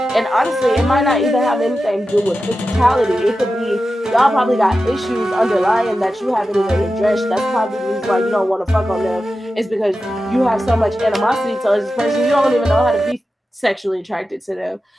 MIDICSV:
0, 0, Header, 1, 5, 480
1, 0, Start_track
1, 0, Tempo, 660066
1, 555, Time_signature, 3, 2, 24, 8
1, 9541, End_track
2, 0, Start_track
2, 0, Title_t, "Ney"
2, 0, Program_c, 0, 77
2, 0, Note_on_c, 0, 72, 83
2, 74, Note_off_c, 0, 72, 0
2, 81, Note_on_c, 0, 72, 89
2, 556, Note_on_c, 0, 74, 85
2, 567, Note_off_c, 0, 72, 0
2, 1752, Note_off_c, 0, 74, 0
2, 1988, Note_on_c, 0, 69, 72
2, 2468, Note_on_c, 0, 70, 74
2, 2479, Note_off_c, 0, 69, 0
2, 2941, Note_on_c, 0, 69, 76
2, 2952, Note_off_c, 0, 70, 0
2, 3002, Note_on_c, 0, 67, 66
2, 3013, Note_off_c, 0, 69, 0
2, 3062, Note_on_c, 0, 69, 83
2, 3073, Note_off_c, 0, 67, 0
2, 3191, Note_on_c, 0, 67, 75
2, 3202, Note_off_c, 0, 69, 0
2, 3387, Note_off_c, 0, 67, 0
2, 3387, Note_on_c, 0, 67, 60
2, 3433, Note_on_c, 0, 66, 83
2, 3444, Note_off_c, 0, 67, 0
2, 4388, Note_on_c, 0, 67, 67
2, 4399, Note_off_c, 0, 66, 0
2, 4457, Note_on_c, 0, 69, 68
2, 4468, Note_off_c, 0, 67, 0
2, 4510, Note_on_c, 0, 67, 66
2, 4521, Note_off_c, 0, 69, 0
2, 4575, Note_on_c, 0, 69, 63
2, 4586, Note_off_c, 0, 67, 0
2, 4635, Note_on_c, 0, 67, 68
2, 4646, Note_off_c, 0, 69, 0
2, 4685, Note_on_c, 0, 69, 68
2, 4696, Note_off_c, 0, 67, 0
2, 4735, Note_on_c, 0, 67, 78
2, 4746, Note_off_c, 0, 69, 0
2, 4868, Note_off_c, 0, 67, 0
2, 4879, Note_on_c, 0, 69, 85
2, 5100, Note_off_c, 0, 69, 0
2, 5116, Note_on_c, 0, 70, 82
2, 5338, Note_off_c, 0, 70, 0
2, 5347, Note_on_c, 0, 72, 89
2, 5574, Note_off_c, 0, 72, 0
2, 5599, Note_on_c, 0, 72, 89
2, 5820, Note_off_c, 0, 72, 0
2, 5846, Note_on_c, 0, 70, 89
2, 6105, Note_off_c, 0, 70, 0
2, 6321, Note_on_c, 0, 69, 83
2, 7011, Note_off_c, 0, 69, 0
2, 7278, Note_on_c, 0, 67, 75
2, 7761, Note_on_c, 0, 69, 74
2, 7772, Note_off_c, 0, 67, 0
2, 7994, Note_on_c, 0, 70, 73
2, 8005, Note_off_c, 0, 69, 0
2, 8058, Note_on_c, 0, 69, 60
2, 8069, Note_off_c, 0, 70, 0
2, 8110, Note_on_c, 0, 70, 76
2, 8121, Note_off_c, 0, 69, 0
2, 8240, Note_on_c, 0, 72, 87
2, 8251, Note_off_c, 0, 70, 0
2, 8721, Note_on_c, 0, 74, 102
2, 8732, Note_off_c, 0, 72, 0
2, 9192, Note_off_c, 0, 74, 0
2, 9196, Note_on_c, 0, 74, 89
2, 9541, Note_off_c, 0, 74, 0
2, 9541, End_track
3, 0, Start_track
3, 0, Title_t, "Oud"
3, 0, Program_c, 1, 24
3, 68, Note_on_c, 1, 60, 75
3, 439, Note_off_c, 1, 60, 0
3, 448, Note_on_c, 1, 60, 74
3, 560, Note_off_c, 1, 60, 0
3, 563, Note_on_c, 1, 62, 85
3, 1727, Note_off_c, 1, 62, 0
3, 1996, Note_on_c, 1, 57, 73
3, 2042, Note_off_c, 1, 57, 0
3, 2050, Note_on_c, 1, 57, 58
3, 2100, Note_off_c, 1, 57, 0
3, 2109, Note_on_c, 1, 57, 62
3, 2154, Note_off_c, 1, 57, 0
3, 2163, Note_on_c, 1, 57, 54
3, 2201, Note_off_c, 1, 57, 0
3, 2210, Note_on_c, 1, 57, 61
3, 2251, Note_off_c, 1, 57, 0
3, 2260, Note_on_c, 1, 57, 55
3, 2299, Note_off_c, 1, 57, 0
3, 2307, Note_on_c, 1, 57, 61
3, 2364, Note_off_c, 1, 57, 0
3, 2373, Note_on_c, 1, 57, 56
3, 2429, Note_off_c, 1, 57, 0
3, 2469, Note_on_c, 1, 58, 78
3, 2947, Note_off_c, 1, 58, 0
3, 2950, Note_on_c, 1, 57, 76
3, 3034, Note_off_c, 1, 57, 0
3, 3043, Note_on_c, 1, 57, 76
3, 3431, Note_on_c, 1, 54, 58
3, 3437, Note_off_c, 1, 57, 0
3, 3475, Note_off_c, 1, 54, 0
3, 3483, Note_on_c, 1, 54, 46
3, 3532, Note_off_c, 1, 54, 0
3, 3541, Note_on_c, 1, 54, 50
3, 3587, Note_off_c, 1, 54, 0
3, 3596, Note_on_c, 1, 54, 41
3, 3641, Note_off_c, 1, 54, 0
3, 3649, Note_on_c, 1, 54, 43
3, 3691, Note_off_c, 1, 54, 0
3, 3700, Note_on_c, 1, 54, 38
3, 3739, Note_off_c, 1, 54, 0
3, 3747, Note_on_c, 1, 54, 42
3, 3804, Note_off_c, 1, 54, 0
3, 3816, Note_on_c, 1, 54, 36
3, 3863, Note_off_c, 1, 54, 0
3, 3872, Note_on_c, 1, 54, 40
3, 3921, Note_off_c, 1, 54, 0
3, 3936, Note_on_c, 1, 54, 36
3, 3979, Note_off_c, 1, 54, 0
3, 3988, Note_on_c, 1, 54, 41
3, 4031, Note_off_c, 1, 54, 0
3, 4040, Note_on_c, 1, 54, 36
3, 4085, Note_off_c, 1, 54, 0
3, 4093, Note_on_c, 1, 54, 44
3, 4128, Note_off_c, 1, 54, 0
3, 4137, Note_on_c, 1, 54, 38
3, 4180, Note_off_c, 1, 54, 0
3, 4189, Note_on_c, 1, 54, 49
3, 4243, Note_off_c, 1, 54, 0
3, 4259, Note_on_c, 1, 54, 44
3, 4306, Note_off_c, 1, 54, 0
3, 4754, Note_on_c, 1, 55, 56
3, 4863, Note_off_c, 1, 55, 0
3, 4866, Note_on_c, 1, 57, 78
3, 5359, Note_on_c, 1, 60, 78
3, 5365, Note_off_c, 1, 57, 0
3, 5842, Note_on_c, 1, 58, 74
3, 5851, Note_off_c, 1, 60, 0
3, 6103, Note_off_c, 1, 58, 0
3, 6316, Note_on_c, 1, 57, 69
3, 7008, Note_off_c, 1, 57, 0
3, 7225, Note_on_c, 1, 57, 48
3, 7277, Note_off_c, 1, 57, 0
3, 7291, Note_on_c, 1, 55, 60
3, 7763, Note_off_c, 1, 55, 0
3, 7766, Note_on_c, 1, 57, 67
3, 7991, Note_off_c, 1, 57, 0
3, 7994, Note_on_c, 1, 58, 67
3, 8091, Note_off_c, 1, 58, 0
3, 8100, Note_on_c, 1, 58, 70
3, 8230, Note_on_c, 1, 60, 69
3, 8243, Note_off_c, 1, 58, 0
3, 8718, Note_off_c, 1, 60, 0
3, 8721, Note_on_c, 1, 62, 79
3, 8777, Note_off_c, 1, 62, 0
3, 8784, Note_on_c, 1, 62, 57
3, 8823, Note_off_c, 1, 62, 0
3, 8832, Note_on_c, 1, 62, 63
3, 8887, Note_off_c, 1, 62, 0
3, 8898, Note_on_c, 1, 62, 59
3, 8932, Note_off_c, 1, 62, 0
3, 8941, Note_on_c, 1, 62, 64
3, 8989, Note_off_c, 1, 62, 0
3, 8998, Note_on_c, 1, 62, 56
3, 9037, Note_off_c, 1, 62, 0
3, 9045, Note_on_c, 1, 62, 64
3, 9083, Note_off_c, 1, 62, 0
3, 9091, Note_on_c, 1, 62, 53
3, 9154, Note_off_c, 1, 62, 0
3, 9201, Note_on_c, 1, 62, 78
3, 9541, Note_off_c, 1, 62, 0
3, 9541, End_track
4, 0, Start_track
4, 0, Title_t, "Riq"
4, 74, Note_on_c, 9, 54, 47
4, 147, Note_off_c, 9, 54, 0
4, 325, Note_on_c, 9, 54, 56
4, 398, Note_off_c, 9, 54, 0
4, 561, Note_on_c, 9, 54, 62
4, 634, Note_off_c, 9, 54, 0
4, 799, Note_on_c, 9, 54, 54
4, 872, Note_off_c, 9, 54, 0
4, 1042, Note_on_c, 9, 54, 15
4, 1115, Note_off_c, 9, 54, 0
4, 1282, Note_on_c, 9, 54, 17
4, 1354, Note_off_c, 9, 54, 0
4, 1518, Note_on_c, 9, 54, 50
4, 1580, Note_off_c, 9, 54, 0
4, 1580, Note_on_c, 9, 54, 57
4, 1641, Note_off_c, 9, 54, 0
4, 1641, Note_on_c, 9, 54, 59
4, 1704, Note_off_c, 9, 54, 0
4, 1704, Note_on_c, 9, 54, 66
4, 1765, Note_off_c, 9, 54, 0
4, 1765, Note_on_c, 9, 54, 72
4, 1827, Note_off_c, 9, 54, 0
4, 1827, Note_on_c, 9, 54, 74
4, 1884, Note_off_c, 9, 54, 0
4, 1884, Note_on_c, 9, 54, 80
4, 1944, Note_off_c, 9, 54, 0
4, 1944, Note_on_c, 9, 54, 90
4, 2017, Note_off_c, 9, 54, 0
4, 9541, End_track
5, 0, Start_track
5, 0, Title_t, "Tombak"
5, 76, Note_on_c, 9, 63, 61
5, 149, Note_off_c, 9, 63, 0
5, 314, Note_on_c, 9, 63, 58
5, 387, Note_off_c, 9, 63, 0
5, 555, Note_on_c, 9, 64, 85
5, 628, Note_off_c, 9, 64, 0
5, 796, Note_on_c, 9, 63, 64
5, 869, Note_off_c, 9, 63, 0
5, 1034, Note_on_c, 9, 62, 23
5, 1107, Note_off_c, 9, 62, 0
5, 1271, Note_on_c, 9, 62, 24
5, 1343, Note_off_c, 9, 62, 0
5, 1507, Note_on_c, 9, 63, 65
5, 1580, Note_off_c, 9, 63, 0
5, 1744, Note_on_c, 9, 63, 60
5, 1816, Note_off_c, 9, 63, 0
5, 1983, Note_on_c, 9, 64, 75
5, 2056, Note_off_c, 9, 64, 0
5, 2223, Note_on_c, 9, 63, 57
5, 2296, Note_off_c, 9, 63, 0
5, 2947, Note_on_c, 9, 63, 59
5, 3020, Note_off_c, 9, 63, 0
5, 3188, Note_on_c, 9, 63, 59
5, 3260, Note_off_c, 9, 63, 0
5, 3427, Note_on_c, 9, 64, 77
5, 3499, Note_off_c, 9, 64, 0
5, 3661, Note_on_c, 9, 63, 66
5, 3734, Note_off_c, 9, 63, 0
5, 4388, Note_on_c, 9, 63, 68
5, 4461, Note_off_c, 9, 63, 0
5, 4628, Note_on_c, 9, 63, 60
5, 4701, Note_off_c, 9, 63, 0
5, 4868, Note_on_c, 9, 64, 71
5, 4941, Note_off_c, 9, 64, 0
5, 5115, Note_on_c, 9, 63, 65
5, 5188, Note_off_c, 9, 63, 0
5, 5835, Note_on_c, 9, 63, 61
5, 5908, Note_off_c, 9, 63, 0
5, 6310, Note_on_c, 9, 64, 84
5, 6383, Note_off_c, 9, 64, 0
5, 6546, Note_on_c, 9, 63, 57
5, 6618, Note_off_c, 9, 63, 0
5, 6794, Note_on_c, 9, 62, 23
5, 6866, Note_off_c, 9, 62, 0
5, 7275, Note_on_c, 9, 63, 53
5, 7336, Note_on_c, 9, 62, 56
5, 7348, Note_off_c, 9, 63, 0
5, 7399, Note_on_c, 9, 63, 57
5, 7408, Note_off_c, 9, 62, 0
5, 7459, Note_on_c, 9, 62, 64
5, 7472, Note_off_c, 9, 63, 0
5, 7523, Note_on_c, 9, 63, 64
5, 7532, Note_off_c, 9, 62, 0
5, 7589, Note_on_c, 9, 62, 68
5, 7596, Note_off_c, 9, 63, 0
5, 7649, Note_on_c, 9, 63, 78
5, 7661, Note_off_c, 9, 62, 0
5, 7707, Note_on_c, 9, 62, 87
5, 7721, Note_off_c, 9, 63, 0
5, 7769, Note_on_c, 9, 64, 73
5, 7780, Note_off_c, 9, 62, 0
5, 7842, Note_off_c, 9, 64, 0
5, 8009, Note_on_c, 9, 63, 62
5, 8082, Note_off_c, 9, 63, 0
5, 8724, Note_on_c, 9, 63, 67
5, 8796, Note_off_c, 9, 63, 0
5, 8964, Note_on_c, 9, 63, 65
5, 9036, Note_off_c, 9, 63, 0
5, 9200, Note_on_c, 9, 64, 87
5, 9272, Note_off_c, 9, 64, 0
5, 9446, Note_on_c, 9, 63, 68
5, 9519, Note_off_c, 9, 63, 0
5, 9541, End_track
0, 0, End_of_file